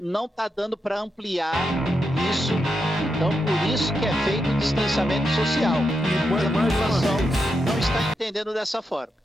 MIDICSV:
0, 0, Header, 1, 4, 480
1, 0, Start_track
1, 0, Key_signature, -4, "minor"
1, 0, Tempo, 322407
1, 2297, Time_signature, 4, 2, 24, 8
1, 12114, End_track
2, 0, Start_track
2, 0, Title_t, "Distorted electric guitar"
2, 0, Program_c, 0, 30
2, 2281, Note_on_c, 0, 41, 72
2, 2292, Note_on_c, 0, 48, 76
2, 2296, Note_on_c, 0, 53, 71
2, 2505, Note_off_c, 0, 41, 0
2, 2511, Note_off_c, 0, 48, 0
2, 2522, Note_off_c, 0, 53, 0
2, 2522, Note_on_c, 0, 41, 63
2, 2529, Note_on_c, 0, 48, 63
2, 2746, Note_off_c, 0, 41, 0
2, 2749, Note_off_c, 0, 48, 0
2, 2765, Note_on_c, 0, 41, 74
2, 2768, Note_on_c, 0, 48, 84
2, 2987, Note_off_c, 0, 41, 0
2, 2989, Note_off_c, 0, 48, 0
2, 3007, Note_on_c, 0, 48, 74
2, 3010, Note_on_c, 0, 41, 63
2, 3209, Note_off_c, 0, 41, 0
2, 3221, Note_off_c, 0, 48, 0
2, 3227, Note_on_c, 0, 41, 73
2, 3239, Note_on_c, 0, 48, 81
2, 3243, Note_on_c, 0, 53, 89
2, 3458, Note_off_c, 0, 41, 0
2, 3458, Note_off_c, 0, 48, 0
2, 3476, Note_on_c, 0, 41, 67
2, 3476, Note_on_c, 0, 48, 61
2, 3477, Note_off_c, 0, 53, 0
2, 3687, Note_off_c, 0, 41, 0
2, 3704, Note_off_c, 0, 48, 0
2, 3705, Note_on_c, 0, 41, 65
2, 3725, Note_on_c, 0, 48, 77
2, 3937, Note_off_c, 0, 41, 0
2, 3942, Note_on_c, 0, 44, 89
2, 3948, Note_off_c, 0, 48, 0
2, 3956, Note_on_c, 0, 51, 87
2, 3964, Note_on_c, 0, 56, 97
2, 4170, Note_off_c, 0, 44, 0
2, 4175, Note_off_c, 0, 51, 0
2, 4182, Note_off_c, 0, 56, 0
2, 4187, Note_on_c, 0, 44, 70
2, 4193, Note_on_c, 0, 51, 77
2, 4200, Note_on_c, 0, 56, 92
2, 4426, Note_off_c, 0, 44, 0
2, 4432, Note_off_c, 0, 51, 0
2, 4436, Note_off_c, 0, 56, 0
2, 4444, Note_on_c, 0, 44, 55
2, 4451, Note_on_c, 0, 51, 71
2, 4664, Note_off_c, 0, 51, 0
2, 4668, Note_off_c, 0, 44, 0
2, 4682, Note_on_c, 0, 51, 78
2, 4687, Note_on_c, 0, 44, 66
2, 4907, Note_off_c, 0, 51, 0
2, 4910, Note_off_c, 0, 44, 0
2, 4928, Note_on_c, 0, 44, 75
2, 4934, Note_on_c, 0, 51, 73
2, 5145, Note_off_c, 0, 44, 0
2, 5154, Note_off_c, 0, 51, 0
2, 5163, Note_on_c, 0, 44, 80
2, 5175, Note_on_c, 0, 51, 93
2, 5177, Note_on_c, 0, 56, 86
2, 5398, Note_off_c, 0, 44, 0
2, 5404, Note_off_c, 0, 51, 0
2, 5404, Note_off_c, 0, 56, 0
2, 5417, Note_on_c, 0, 44, 68
2, 5421, Note_on_c, 0, 51, 60
2, 5631, Note_off_c, 0, 44, 0
2, 5637, Note_off_c, 0, 51, 0
2, 5649, Note_on_c, 0, 44, 70
2, 5659, Note_on_c, 0, 51, 80
2, 5860, Note_off_c, 0, 44, 0
2, 5871, Note_off_c, 0, 51, 0
2, 5878, Note_on_c, 0, 44, 73
2, 5889, Note_on_c, 0, 51, 71
2, 6106, Note_off_c, 0, 44, 0
2, 6111, Note_off_c, 0, 51, 0
2, 6126, Note_on_c, 0, 56, 74
2, 6130, Note_on_c, 0, 49, 74
2, 6137, Note_on_c, 0, 61, 84
2, 6346, Note_off_c, 0, 56, 0
2, 6347, Note_off_c, 0, 49, 0
2, 6364, Note_on_c, 0, 56, 67
2, 6365, Note_off_c, 0, 61, 0
2, 6365, Note_on_c, 0, 49, 60
2, 6589, Note_off_c, 0, 56, 0
2, 6590, Note_off_c, 0, 49, 0
2, 6615, Note_on_c, 0, 49, 76
2, 6627, Note_on_c, 0, 56, 81
2, 6835, Note_off_c, 0, 49, 0
2, 6841, Note_off_c, 0, 56, 0
2, 6865, Note_on_c, 0, 49, 67
2, 6866, Note_on_c, 0, 56, 71
2, 7080, Note_off_c, 0, 49, 0
2, 7080, Note_off_c, 0, 56, 0
2, 7097, Note_on_c, 0, 49, 76
2, 7107, Note_on_c, 0, 56, 85
2, 7112, Note_on_c, 0, 61, 92
2, 7316, Note_off_c, 0, 49, 0
2, 7318, Note_off_c, 0, 56, 0
2, 7333, Note_off_c, 0, 61, 0
2, 7334, Note_on_c, 0, 49, 59
2, 7335, Note_on_c, 0, 56, 69
2, 7554, Note_off_c, 0, 49, 0
2, 7555, Note_off_c, 0, 56, 0
2, 7583, Note_on_c, 0, 49, 63
2, 7584, Note_on_c, 0, 56, 83
2, 7799, Note_off_c, 0, 49, 0
2, 7799, Note_off_c, 0, 56, 0
2, 7817, Note_on_c, 0, 51, 84
2, 7819, Note_on_c, 0, 58, 96
2, 7825, Note_on_c, 0, 63, 93
2, 8039, Note_off_c, 0, 51, 0
2, 8046, Note_off_c, 0, 58, 0
2, 8050, Note_off_c, 0, 63, 0
2, 8057, Note_on_c, 0, 51, 69
2, 8061, Note_on_c, 0, 58, 72
2, 8068, Note_on_c, 0, 63, 84
2, 8276, Note_off_c, 0, 51, 0
2, 8288, Note_off_c, 0, 58, 0
2, 8291, Note_off_c, 0, 63, 0
2, 8294, Note_on_c, 0, 51, 55
2, 8309, Note_on_c, 0, 58, 66
2, 8514, Note_off_c, 0, 51, 0
2, 8521, Note_off_c, 0, 58, 0
2, 8539, Note_on_c, 0, 51, 63
2, 8547, Note_on_c, 0, 58, 80
2, 8750, Note_off_c, 0, 51, 0
2, 8752, Note_off_c, 0, 58, 0
2, 8768, Note_on_c, 0, 51, 67
2, 8770, Note_on_c, 0, 58, 81
2, 8975, Note_off_c, 0, 51, 0
2, 8985, Note_off_c, 0, 58, 0
2, 8993, Note_on_c, 0, 51, 81
2, 9003, Note_on_c, 0, 58, 80
2, 9014, Note_on_c, 0, 63, 81
2, 9229, Note_off_c, 0, 51, 0
2, 9238, Note_off_c, 0, 58, 0
2, 9243, Note_off_c, 0, 63, 0
2, 9246, Note_on_c, 0, 51, 56
2, 9254, Note_on_c, 0, 58, 71
2, 9470, Note_off_c, 0, 51, 0
2, 9473, Note_off_c, 0, 58, 0
2, 9500, Note_on_c, 0, 51, 58
2, 9510, Note_on_c, 0, 58, 78
2, 9716, Note_off_c, 0, 51, 0
2, 9721, Note_off_c, 0, 58, 0
2, 9739, Note_on_c, 0, 51, 66
2, 9748, Note_on_c, 0, 58, 73
2, 9955, Note_off_c, 0, 51, 0
2, 9960, Note_off_c, 0, 58, 0
2, 9969, Note_on_c, 0, 41, 72
2, 9975, Note_on_c, 0, 53, 79
2, 9976, Note_on_c, 0, 48, 78
2, 10200, Note_off_c, 0, 41, 0
2, 10202, Note_off_c, 0, 53, 0
2, 10203, Note_off_c, 0, 48, 0
2, 10221, Note_on_c, 0, 41, 49
2, 10224, Note_on_c, 0, 48, 64
2, 10435, Note_off_c, 0, 41, 0
2, 10437, Note_off_c, 0, 48, 0
2, 10462, Note_on_c, 0, 41, 77
2, 10467, Note_on_c, 0, 48, 82
2, 10676, Note_off_c, 0, 41, 0
2, 10678, Note_off_c, 0, 48, 0
2, 10699, Note_on_c, 0, 48, 75
2, 10703, Note_on_c, 0, 41, 67
2, 10904, Note_off_c, 0, 41, 0
2, 10914, Note_off_c, 0, 48, 0
2, 10922, Note_on_c, 0, 41, 77
2, 10929, Note_on_c, 0, 48, 81
2, 10936, Note_on_c, 0, 53, 79
2, 11150, Note_off_c, 0, 41, 0
2, 11158, Note_off_c, 0, 48, 0
2, 11161, Note_off_c, 0, 53, 0
2, 11168, Note_on_c, 0, 41, 65
2, 11187, Note_on_c, 0, 48, 68
2, 11387, Note_off_c, 0, 41, 0
2, 11397, Note_off_c, 0, 48, 0
2, 11415, Note_on_c, 0, 41, 66
2, 11419, Note_on_c, 0, 48, 86
2, 11630, Note_off_c, 0, 41, 0
2, 11632, Note_off_c, 0, 48, 0
2, 11654, Note_on_c, 0, 44, 77
2, 11661, Note_on_c, 0, 51, 86
2, 11666, Note_on_c, 0, 56, 102
2, 11871, Note_off_c, 0, 44, 0
2, 11882, Note_off_c, 0, 51, 0
2, 11884, Note_off_c, 0, 56, 0
2, 11889, Note_on_c, 0, 44, 74
2, 11904, Note_on_c, 0, 51, 76
2, 11911, Note_on_c, 0, 56, 91
2, 12114, Note_off_c, 0, 44, 0
2, 12114, Note_off_c, 0, 51, 0
2, 12114, Note_off_c, 0, 56, 0
2, 12114, End_track
3, 0, Start_track
3, 0, Title_t, "Picked electric bass"
3, 0, Program_c, 1, 34
3, 2306, Note_on_c, 1, 29, 98
3, 2521, Note_off_c, 1, 29, 0
3, 2530, Note_on_c, 1, 36, 79
3, 2762, Note_off_c, 1, 36, 0
3, 2772, Note_on_c, 1, 29, 77
3, 3003, Note_off_c, 1, 29, 0
3, 3029, Note_on_c, 1, 29, 79
3, 3239, Note_off_c, 1, 29, 0
3, 3248, Note_on_c, 1, 29, 87
3, 3481, Note_off_c, 1, 29, 0
3, 3505, Note_on_c, 1, 29, 84
3, 3717, Note_off_c, 1, 29, 0
3, 3726, Note_on_c, 1, 31, 83
3, 3961, Note_off_c, 1, 31, 0
3, 3976, Note_on_c, 1, 32, 76
3, 4206, Note_off_c, 1, 32, 0
3, 4215, Note_on_c, 1, 32, 104
3, 4441, Note_off_c, 1, 32, 0
3, 4450, Note_on_c, 1, 39, 69
3, 4683, Note_off_c, 1, 39, 0
3, 4695, Note_on_c, 1, 32, 71
3, 4923, Note_off_c, 1, 32, 0
3, 4932, Note_on_c, 1, 32, 82
3, 5164, Note_off_c, 1, 32, 0
3, 5173, Note_on_c, 1, 32, 80
3, 5398, Note_off_c, 1, 32, 0
3, 5406, Note_on_c, 1, 32, 81
3, 5642, Note_off_c, 1, 32, 0
3, 5657, Note_on_c, 1, 32, 89
3, 5877, Note_off_c, 1, 32, 0
3, 5886, Note_on_c, 1, 36, 70
3, 6122, Note_off_c, 1, 36, 0
3, 6129, Note_on_c, 1, 37, 97
3, 6360, Note_off_c, 1, 37, 0
3, 6368, Note_on_c, 1, 32, 73
3, 6593, Note_off_c, 1, 32, 0
3, 6602, Note_on_c, 1, 37, 76
3, 6840, Note_off_c, 1, 37, 0
3, 6860, Note_on_c, 1, 37, 69
3, 7089, Note_off_c, 1, 37, 0
3, 7100, Note_on_c, 1, 37, 83
3, 7324, Note_off_c, 1, 37, 0
3, 7333, Note_on_c, 1, 37, 85
3, 7557, Note_off_c, 1, 37, 0
3, 7566, Note_on_c, 1, 37, 93
3, 7814, Note_off_c, 1, 37, 0
3, 7814, Note_on_c, 1, 39, 75
3, 8046, Note_off_c, 1, 39, 0
3, 8053, Note_on_c, 1, 39, 100
3, 8279, Note_off_c, 1, 39, 0
3, 8288, Note_on_c, 1, 34, 77
3, 8523, Note_off_c, 1, 34, 0
3, 8534, Note_on_c, 1, 39, 81
3, 8762, Note_off_c, 1, 39, 0
3, 8771, Note_on_c, 1, 39, 71
3, 9004, Note_off_c, 1, 39, 0
3, 9013, Note_on_c, 1, 39, 77
3, 9245, Note_off_c, 1, 39, 0
3, 9258, Note_on_c, 1, 39, 86
3, 9479, Note_off_c, 1, 39, 0
3, 9488, Note_on_c, 1, 39, 76
3, 9722, Note_off_c, 1, 39, 0
3, 9733, Note_on_c, 1, 40, 74
3, 9964, Note_off_c, 1, 40, 0
3, 9981, Note_on_c, 1, 29, 100
3, 10208, Note_off_c, 1, 29, 0
3, 10218, Note_on_c, 1, 36, 74
3, 10446, Note_off_c, 1, 36, 0
3, 10462, Note_on_c, 1, 29, 73
3, 10688, Note_off_c, 1, 29, 0
3, 10698, Note_on_c, 1, 29, 74
3, 10925, Note_off_c, 1, 29, 0
3, 10936, Note_on_c, 1, 29, 84
3, 11164, Note_off_c, 1, 29, 0
3, 11185, Note_on_c, 1, 29, 76
3, 11395, Note_off_c, 1, 29, 0
3, 11404, Note_on_c, 1, 31, 86
3, 11636, Note_off_c, 1, 31, 0
3, 11665, Note_on_c, 1, 32, 75
3, 11887, Note_off_c, 1, 32, 0
3, 11900, Note_on_c, 1, 32, 108
3, 12114, Note_off_c, 1, 32, 0
3, 12114, End_track
4, 0, Start_track
4, 0, Title_t, "Drums"
4, 9977, Note_on_c, 9, 36, 94
4, 9977, Note_on_c, 9, 46, 44
4, 10126, Note_off_c, 9, 36, 0
4, 10126, Note_off_c, 9, 46, 0
4, 10458, Note_on_c, 9, 46, 44
4, 10464, Note_on_c, 9, 38, 103
4, 10607, Note_off_c, 9, 46, 0
4, 10613, Note_off_c, 9, 38, 0
4, 10697, Note_on_c, 9, 36, 78
4, 10846, Note_off_c, 9, 36, 0
4, 10928, Note_on_c, 9, 46, 52
4, 10936, Note_on_c, 9, 36, 99
4, 11077, Note_off_c, 9, 46, 0
4, 11085, Note_off_c, 9, 36, 0
4, 11410, Note_on_c, 9, 46, 52
4, 11416, Note_on_c, 9, 38, 95
4, 11559, Note_off_c, 9, 46, 0
4, 11565, Note_off_c, 9, 38, 0
4, 11658, Note_on_c, 9, 36, 95
4, 11807, Note_off_c, 9, 36, 0
4, 11897, Note_on_c, 9, 46, 45
4, 12045, Note_off_c, 9, 46, 0
4, 12114, End_track
0, 0, End_of_file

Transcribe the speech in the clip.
não está dando para ampliar isso. Então, por isso que é feito o distanciamento social. E mais, mais uma vez. Não está entendendo dessa forma.